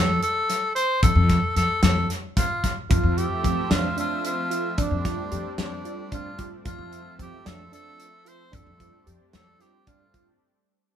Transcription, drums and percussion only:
0.23 closed hi-hat
0.50 snare, closed hi-hat
0.76 closed hi-hat
1.03 kick, closed hi-hat
1.29 kick, snare, closed hi-hat
1.56 snare, closed hi-hat
1.83 snare, closed hi-hat
2.10 snare, closed hi-hat
2.37 kick, snare, closed hi-hat
2.64 kick, snare, closed hi-hat
2.91 kick, closed hi-hat
3.18 closed hi-hat
3.44 kick, closed hi-hat
3.71 snare, closed hi-hat
3.98 closed hi-hat
4.25 closed hi-hat
4.51 closed hi-hat
4.78 kick, closed hi-hat
5.05 kick, snare, closed hi-hat
5.32 closed hi-hat
5.58 snare, closed hi-hat
5.85 closed hi-hat
6.12 kick, closed hi-hat
6.39 kick, closed hi-hat
6.65 kick, closed hi-hat
6.93 closed hi-hat
7.19 kick, closed hi-hat
7.46 snare, closed hi-hat
7.73 closed hi-hat
8.00 closed hi-hat
8.26 closed hi-hat
8.53 kick, closed hi-hat
8.80 kick, closed hi-hat
9.07 closed hi-hat
9.33 snare, closed hi-hat
9.61 snare, closed hi-hat
9.87 kick, closed hi-hat
10.14 kick, closed hi-hat

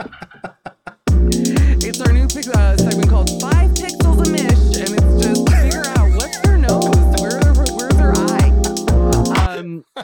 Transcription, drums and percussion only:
1.08 kick, closed hi-hat
1.32 closed hi-hat
1.45 closed hi-hat
1.56 kick, closed hi-hat
1.81 closed hi-hat
1.94 closed hi-hat
2.05 kick, closed hi-hat
2.30 closed hi-hat
2.43 closed hi-hat
2.54 kick, closed hi-hat
2.78 closed hi-hat
2.91 closed hi-hat
3.03 kick, closed hi-hat
3.27 closed hi-hat
3.40 closed hi-hat
3.52 kick, closed hi-hat
3.76 closed hi-hat
3.89 closed hi-hat
4.00 kick, closed hi-hat
4.25 closed hi-hat
4.38 closed hi-hat
4.49 kick, closed hi-hat
4.74 closed hi-hat
4.86 closed hi-hat
4.98 kick, closed hi-hat
5.22 closed hi-hat
5.35 closed hi-hat
5.47 kick, closed hi-hat
5.71 closed hi-hat
5.84 closed hi-hat
5.95 kick, closed hi-hat
6.20 closed hi-hat
6.33 closed hi-hat
6.44 kick, closed hi-hat
6.69 closed hi-hat
6.82 closed hi-hat
6.93 kick, closed hi-hat
7.18 closed hi-hat
7.31 closed hi-hat
7.42 kick, closed hi-hat
7.55 closed hi-hat
7.66 closed hi-hat
7.79 closed hi-hat
7.90 kick, closed hi-hat
8.15 closed hi-hat
8.28 closed hi-hat
8.39 kick, closed hi-hat
8.64 closed hi-hat
8.77 closed hi-hat
8.88 kick, closed hi-hat
9.13 closed hi-hat
9.25 closed hi-hat
9.36 kick, clap, closed hi-hat

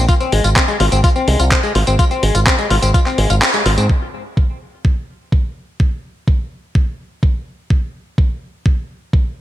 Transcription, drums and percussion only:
0.09 kick, closed hi-hat, tambourine
0.21 closed hi-hat, tambourine
0.32 open hi-hat
0.44 closed hi-hat, tambourine
0.56 kick, clap, closed hi-hat, tambourine
0.68 tambourine
0.80 open hi-hat
0.92 closed hi-hat, tambourine
1.04 kick, closed hi-hat, tambourine
1.16 tambourine
1.28 open hi-hat
1.40 closed hi-hat, tambourine
1.51 kick, clap, closed hi-hat, tambourine
1.63 tambourine
1.75 open hi-hat
1.87 closed hi-hat, tambourine
1.99 kick, closed hi-hat, tambourine
2.11 closed hi-hat, tambourine
2.23 open hi-hat
2.35 closed hi-hat, tambourine
2.47 kick, clap, closed hi-hat, tambourine
2.59 closed hi-hat, tambourine
2.71 open hi-hat
2.82 closed hi-hat, tambourine
2.94 kick, closed hi-hat, tambourine
3.06 clap, tambourine
3.18 open hi-hat
3.30 closed hi-hat, tambourine
3.42 clap, closed hi-hat, tambourine
3.54 closed hi-hat, tambourine
3.66 open hi-hat
3.78 closed hi-hat, tambourine
3.90 kick
4.37 kick
4.85 kick
5.32 kick
5.80 kick
6.28 kick
6.75 kick
7.23 kick
7.70 kick
8.18 kick
8.66 kick
9.13 kick

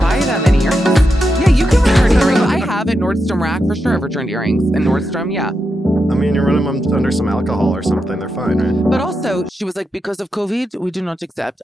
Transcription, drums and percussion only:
0.11 closed hi-hat, maracas
0.20 open hi-hat, low conga, maracas
0.35 maracas
0.46 kick, closed hi-hat, maracas
0.60 closed hi-hat, maracas
0.71 open hi-hat, maracas
0.85 closed hi-hat, maracas
0.96 kick, clap, closed hi-hat, maracas
1.10 closed hi-hat, maracas
1.21 open hi-hat, maracas
1.35 closed hi-hat, maracas
1.46 kick, closed hi-hat, maracas
1.60 closed hi-hat, high conga, maracas
1.71 kick, snare, open hi-hat, low conga, maracas
1.85 snare, maracas
1.96 kick, snare, clap, closed hi-hat, maracas
2.10 snare, closed hi-hat, maracas
2.21 open hi-hat, high conga, low conga, maracas
2.35 snare, closed hi-hat, maracas
2.72 maracas
2.86 maracas
2.96 clap, maracas
3.10 maracas
3.21 open hi-hat, maracas
3.36 maracas
3.47 maracas
3.71 open hi-hat, maracas
3.85 maracas
3.96 clap
4.11 maracas
4.21 open hi-hat, maracas
4.46 maracas
4.61 maracas
4.71 open hi-hat, maracas
4.86 maracas
4.96 clap
5.11 maracas
5.21 open hi-hat, maracas
5.35 maracas
5.46 maracas
5.71 open hi-hat, maracas
5.85 maracas
5.96 clap, maracas
6.11 maracas
6.21 open hi-hat, maracas
6.35 maracas
6.46 maracas
6.61 maracas
6.71 open hi-hat, maracas
6.86 maracas
6.96 clap
7.11 maracas
7.21 open hi-hat, maracas
7.35 maracas
7.46 maracas
7.71 open hi-hat, maracas
7.85 maracas
7.96 clap
8.10 maracas
8.21 open hi-hat, maracas
8.35 maracas
8.47 maracas
8.60 maracas
8.71 open hi-hat, maracas
8.86 maracas
8.96 clap, maracas
9.10 maracas
9.21 open hi-hat, maracas
9.36 maracas

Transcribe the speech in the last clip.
buy that many earrings. Yeah, you can return earrings. I have at Nordstrom Rack for sure. I've returned earrings and Nordstrom. Yeah. I mean, you run them under some alcohol or something, they're fine, right? But also, she was like, because of COVID, we do not accept.